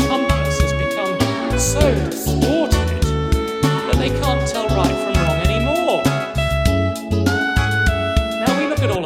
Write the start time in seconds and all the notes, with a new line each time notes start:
Already playing: C#5
0.00 B3 C#4 E4 G#4, snare, closed hi-hat
0.15 closed hi-hat
0.29 D2 C#4 E4 G#4, kick, closed hi-hat
0.45 closed hi-hat
0.60 C#2, kick, closed hi-hat
0.91 closed hi-hat
1.05 closed hi-hat
1.19 A2 A#3 C4 E4 G4 A#4, snare, closed hi-hat
1.26 C#4
1.50 A#1 B4, closed hi-hat
1.66 A1, closed hi-hat
1.80 D2 A3 C#4 E4 F#4, kick, closed hi-hat
1.96 snare, closed hi-hat
2.12 closed hi-hat
2.26 D2 A3 C#4 E4 F#4, closed hi-hat
2.42 A3 C#4 E4 F#4 B4, snare, closed hi-hat
2.72 E2 D4 F#4 A4, kick, snare, closed hi-hat
2.88 closed hi-hat
3.02 D2 A4, kick, closed hi-hat
3.32 A4, kick, closed hi-hat
3.48 closed hi-hat
3.63 D3 D4 F#4 A4, snare, closed hi-hat
3.78 closed hi-hat
3.93 C#2 B3 C#4 F4 G#4 B4, kick, closed hi-hat
4.00 F#4
4.08 G#1, closed hi-hat
4.23 C#2 C#5, closed hi-hat
4.39 snare
4.54 E5, closed hi-hat
4.69 C#2 B3 C#4 F#4 G#4, closed hi-hat
4.84 B3 C#4 F#4 G#4, snare, closed hi-hat
5.14 D2 B3 C#4 G#4, kick, closed hi-hat
5.30 closed hi-hat
5.45 C#2, kick, closed hi-hat
5.60 closed hi-hat
5.75 closed hi-hat
5.90 closed hi-hat
6.05 C#3 B3 C#4 G#4, snare, closed hi-hat
6.20 closed hi-hat
6.35 C#2 E5, open hi-hat
6.50 C#2, closed hi-hat
6.65 F#2 A3 C#4 E4 G#4, kick, closed hi-hat
6.96 closed hi-hat
7.11 F#2 A3 C#4 E4 G#4, closed hi-hat
7.26 C#4 E4 G#4 A4 F#5, snare, closed hi-hat
7.41 closed hi-hat
7.56 G#2 C#4 E4 G#4, kick, closed hi-hat
7.71 closed hi-hat
7.86 F#2 E5, kick, closed hi-hat
8.17 kick, closed hi-hat
8.31 closed hi-hat
8.46 F#3 C#4 E4 G#4 C#5, snare, closed hi-hat
8.71 D5
8.77 G#2 C#5, closed hi-hat
8.92 G#1, closed hi-hat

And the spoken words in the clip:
compass has become so distorted that they can't tell right from wrong anymore. Now, we look at all